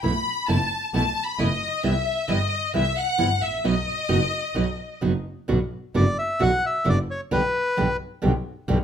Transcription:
0.03 0.22 B1 medium
0.03 0.12 B2 medium
0.03 0.12 E3 medium
0.03 0.12 A3 medium
0.03 0.12 B3 medium
0.03 0.12 E4 medium
0.03 0.45 B5 loud
0.48 0.68 F#1 loud
0.48 0.57 B2 medium
0.48 0.57 E3 medium
0.48 0.58 A3 medium
0.48 0.58 B3 medium
0.48 0.58 E4 medium
0.48 0.94 A5 loud
0.94 1.13 B1 medium
0.94 1.03 B2 medium
0.94 1.03 E3 medium
0.94 1.03 A3 medium
0.94 1.03 B3 medium
0.94 1.03 E4 medium
0.94 1.23 A5 loud
1.24 1.39 B5 medium
1.38 1.58 F#1 loud
1.38 1.47 B2 medium
1.38 1.48 E3 medium
1.38 1.48 A3 medium
1.38 1.48 B3 medium
1.38 1.48 E4 loud
1.38 1.84 D#5 loud
1.83 2.03 C2 medium
1.83 1.93 C3 medium
1.83 1.92 E3 medium
1.83 1.93 G3 medium
1.83 1.93 B3 medium
1.83 1.93 E4 medium
1.83 2.30 E5 loud
2.28 2.48 G1 loud
2.28 2.37 C3 medium
2.28 2.37 E3 medium
2.28 2.38 G3 medium
2.28 2.38 B3 loud
2.28 2.38 E4 medium
2.28 2.75 D#5 loud
2.74 2.94 C2 medium
2.74 2.83 C3 medium
2.74 2.83 E3 medium
2.74 2.83 G3 medium
2.74 2.83 B3 medium
2.74 2.83 E4 loud
2.74 2.96 E5 loud
2.97 3.42 F#5 loud
3.18 3.38 G1 loud
3.18 3.28 C3 medium
3.18 3.28 E3 medium
3.18 3.28 G3 medium
3.18 3.28 B3 medium
3.18 3.28 E4 loud
3.42 3.63 A1 medium
3.42 3.65 E5 loud
3.64 3.83 B1 medium
3.64 3.73 B2 medium
3.64 3.74 F#3 medium
3.64 3.73 B3 medium
3.64 3.74 D#4 loud
3.64 3.74 F#4 loud
3.64 5.04 D#5 loud
4.09 4.29 F#1 loud
4.09 4.18 B2 medium
4.09 4.18 F#3 medium
4.09 4.18 B3 medium
4.09 4.18 D#4 loud
4.09 4.19 F#4 medium
4.55 4.75 B1 loud
4.55 4.65 B2 medium
4.55 4.65 F#3 medium
4.55 4.65 B3 medium
4.55 4.65 D#4 medium
4.55 4.65 F#4 medium
5.01 5.23 F#1 loud
5.01 5.11 B2 medium
5.01 5.12 F#3 medium
5.01 5.12 B3 medium
5.01 5.12 D#4 medium
5.01 5.12 F#4 loud
5.48 5.69 B1 loud
5.48 5.58 B2 medium
5.48 5.58 D3 medium
5.48 5.58 B3 loud
5.48 5.58 D4 loud
5.48 5.58 F#4 medium
5.94 6.15 F#1 loud
5.94 6.04 B2 medium
5.94 6.04 D3 medium
5.94 6.04 B3 medium
5.94 6.04 D4 loud
5.94 6.04 F#4 loud
5.94 6.17 D5 loud
6.19 6.42 E5 loud
6.39 6.60 B1 loud
6.39 6.49 B2 medium
6.39 6.50 D3 medium
6.39 6.50 B3 medium
6.39 6.50 D4 medium
6.39 6.50 F#4 loud
6.39 6.65 F#5 loud
6.66 6.89 E5 loud
6.84 7.06 F#1 loud
6.84 6.95 B2 medium
6.84 6.95 D3 medium
6.84 6.95 B3 medium
6.84 6.95 D4 loud
6.84 6.95 F#4 loud
6.89 6.99 D5 loud
7.11 7.21 C#5 medium
7.31 7.51 B1 medium
7.31 7.41 B2 medium
7.31 7.41 D3 loud
7.31 7.41 G3 medium
7.31 7.41 B3 loud
7.31 7.41 G4 loud
7.31 7.97 B4 loud
7.77 7.97 B1 loud
7.77 7.86 B2 loud
7.77 7.87 D3 medium
7.77 7.87 G3 medium
7.77 7.87 B3 loud
7.77 7.87 G4 medium
8.22 8.42 B1 loud
8.22 8.31 B2 medium
8.22 8.31 D3 loud
8.22 8.31 G3 medium
8.22 8.31 B3 medium
8.22 8.32 G4 medium
8.68 8.84 B1 loud
8.68 8.77 B2 loud
8.68 8.77 D3 loud
8.68 8.77 G3 loud
8.68 8.77 B3 loud
8.68 8.77 G4 loud

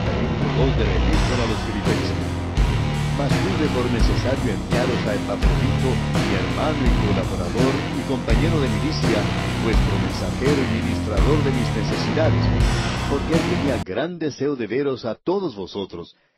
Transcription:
0.00 0.37 B0 medium
0.00 0.39 B1 loud
0.00 0.37 B4 medium
0.06 mid tom medium
0.24 mid tom medium
0.40 0.74 D1 loud
0.40 0.75 D2 loud
0.40 mid tom medium
0.60 floor tom medium
0.76 1.09 B0 medium
0.76 1.09 B1 loud
0.76 floor tom loud
0.96 floor tom loud
1.10 1.46 B0 medium
1.10 1.46 B1 loud
1.10 kick loud
1.10 crash loud
1.48 1.82 B0 medium
1.48 1.76 B1 medium
1.48 open hi-hat medium
1.83 2.52 F1 loud
1.83 2.54 F2 loud
1.83 snare loud
1.83 open hi-hat medium
2.21 open hi-hat medium
2.56 3.24 D1 medium
2.56 3.26 D2 loud
2.56 kick loud
2.56 open hi-hat medium
2.94 open hi-hat medium
3.29 3.96 B0 loud
3.29 3.97 B1 loud
3.29 snare loud
3.29 open hi-hat medium
3.65 open hi-hat medium
3.99 4.33 B0 medium
3.99 4.34 B1 medium
3.99 kick loud
3.99 open hi-hat medium
4.35 4.69 B0 medium
4.35 4.64 B1 medium
4.35 open hi-hat medium
4.70 5.39 F1 loud
4.70 5.42 F2 loud
4.70 snare loud
4.70 open hi-hat medium
4.90 snare soft
5.07 open hi-hat medium
5.42 6.11 D1 loud
5.42 6.13 D2 loud
5.42 kick loud
5.42 open hi-hat medium
5.79 open hi-hat medium
6.14 6.82 B0 loud
6.14 6.85 B1 loud
6.14 snare loud
6.14 open hi-hat medium
6.50 open hi-hat medium
6.86 7.20 B0 medium
6.86 7.20 B1 medium
6.86 kick loud
6.86 open hi-hat medium
7.21 7.56 B0 medium
7.21 7.50 B1 medium
7.21 open hi-hat medium
7.43 snare soft
7.57 8.26 F1 loud
7.57 8.28 F2 loud
7.57 snare loud
7.57 open hi-hat medium
7.94 open hi-hat medium
8.29 8.97 D1 medium
8.29 9.00 D2 loud
8.29 kick loud
8.29 open hi-hat medium
8.66 open hi-hat medium
9.02 9.69 B0 loud
9.02 9.72 B1 loud
9.02 snare loud
9.02 open hi-hat loud
9.38 open hi-hat medium
9.73 10.07 B0 loud
9.73 10.08 B1 loud
9.73 kick loud
9.73 open hi-hat medium
10.09 10.42 B0 medium
10.09 10.38 B1 medium
10.09 open hi-hat medium
10.29 snare soft
10.45 11.13 F1 loud
10.45 11.16 F2 loud
10.45 snare loud
10.45 open hi-hat medium
10.82 open hi-hat medium
11.17 11.85 D1 medium
11.17 11.87 D2 loud
11.17 kick loud
11.17 open hi-hat medium
11.53 open hi-hat medium
11.87 12.56 E1 loud
11.87 12.59 E2 loud
11.87 snare medium
12.08 high tom medium
12.24 mid tom loud
12.43 floor tom loud
12.59 12.93 B0 medium
12.59 12.94 B1 loud
12.59 kick loud
12.59 crash loud
12.96 13.29 B0 medium
12.96 13.24 B1 medium
12.96 open hi-hat medium
13.31 13.83 F1 loud
13.31 13.83 F2 loud
13.31 snare loud
13.31 open hi-hat medium
13.68 open hi-hat medium

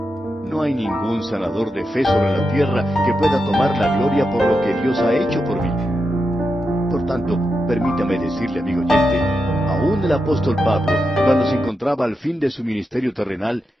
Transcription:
0.00 2.01 G2 soft
0.00 0.10 A#3 soft
0.00 0.55 D4 soft
0.00 0.84 E4 soft
0.00 1.43 A#4 medium
0.24 0.72 A#3 soft
0.55 1.02 D4 soft
0.84 1.32 E4 soft
0.84 2.02 G5 soft
0.88 2.04 A#5 soft
0.88 2.05 D6 soft
0.94 2.07 E6 soft
1.18 1.65 A#3 soft
1.46 1.94 D4 soft
1.77 2.06 E4 soft
2.05 5.54 G2 medium
2.05 2.91 A#4 medium
2.05 2.91 D5 medium
2.05 2.94 G5 medium
2.38 2.84 D3 soft
2.69 3.14 G3 soft
2.96 3.43 D4 soft
2.96 3.25 A#5 medium
3.23 3.72 G3 soft
3.23 3.53 A5 loud
3.54 4.01 D3 soft
3.54 3.83 G5 medium
3.83 4.31 G3 soft
3.83 4.41 F5 medium
4.13 4.60 D4 soft
4.39 4.88 A#3 soft
4.39 4.95 G4 medium
4.39 4.95 A4 medium
4.39 4.99 C5 medium
4.73 5.01 C4 soft
4.97 5.46 A#3 soft
4.97 8.33 F4 medium
4.97 8.33 A#4 soft
4.97 8.36 D5 medium
5.29 5.57 D3 soft
5.59 8.90 A#1 medium
5.85 6.29 F2 soft
6.12 6.57 F3 soft
6.39 6.84 D4 soft
6.67 7.12 F3 soft
6.94 7.40 F2 soft
7.25 7.70 F3 soft
7.51 7.98 D4 soft
7.81 8.26 C4 soft
7.81 8.89 F5 soft
7.81 8.91 C6 soft
7.88 7.90 D6 soft
7.88 8.94 D6 soft
8.09 8.37 D4 soft
8.37 8.82 C4 soft
8.67 8.94 F2 soft
8.90 11.70 C2 medium
8.90 10.55 D5 medium
8.90 10.55 D#5 medium
8.90 10.59 A5 loud
9.21 9.65 G2 soft
9.48 9.92 D#3 soft
9.75 10.21 D4 soft
10.03 10.49 D#3 soft
10.31 10.77 G2 soft
10.58 11.05 D#3 medium
10.58 10.87 G5 medium
10.88 11.34 D4 soft
10.88 11.16 D#5 medium
11.16 11.62 C4 soft
11.16 11.69 G4 medium
11.16 11.70 D5 medium
11.47 11.70 D4 soft

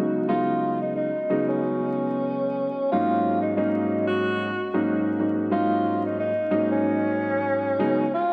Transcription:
0.00 0.27 C#3 medium
0.00 0.27 F#3 medium
0.00 0.27 G#3 medium
0.00 0.27 B3 medium
0.00 0.27 D#4 medium
0.28 1.06 C#3 medium
0.28 1.06 F#3 medium
0.28 1.07 G#3 medium
0.28 1.07 B3 medium
0.28 1.07 D#4 loud
0.28 0.79 F4 loud
0.81 0.94 D#4 medium
0.96 1.45 D#4 medium
1.30 2.65 C#3 loud
1.30 2.65 F#3 medium
1.30 2.65 G#3 medium
1.30 2.65 B3 medium
1.30 2.65 D#4 loud
1.48 2.88 C#4 medium
2.92 3.53 G#2 medium
2.92 3.53 F#3 medium
2.92 3.53 A#3 medium
2.92 3.53 C#4 medium
2.92 3.53 D#4 loud
2.92 3.41 F4 loud
3.42 3.54 D#4 medium
3.56 4.48 G#2 loud
3.56 4.48 F#3 medium
3.56 4.49 A#3 medium
3.56 4.49 C#4 medium
3.56 4.05 D#4 medium
3.56 4.49 D#4 loud
4.08 4.82 F#4 medium
4.74 5.16 G#2 medium
4.74 5.17 F#3 medium
4.74 5.17 A#3 medium
4.74 5.17 C#4 medium
4.74 5.17 D#4 loud
5.19 5.50 G#2 medium
5.19 5.50 F#3 medium
5.19 5.50 A#3 medium
5.19 5.50 C#4 medium
5.19 5.50 D#4 medium
5.51 6.29 G#2 medium
5.51 6.29 F#3 medium
5.51 6.29 A#3 medium
5.51 6.29 C#4 medium
5.51 6.29 D#4 loud
5.51 6.01 F4 loud
6.06 6.17 D#4 medium
6.20 6.68 D#4 medium
6.51 7.81 G#2 loud
6.51 7.78 F#3 medium
6.51 7.81 A#3 medium
6.51 7.81 C#4 medium
6.51 7.78 D#4 loud
6.72 8.10 C#4 medium
7.79 8.02 C#3 loud
7.79 8.02 F#3 medium
7.79 8.03 G#3 medium
7.79 8.03 B3 medium
7.79 8.03 D#4 loud
8.14 8.33 F4 loud

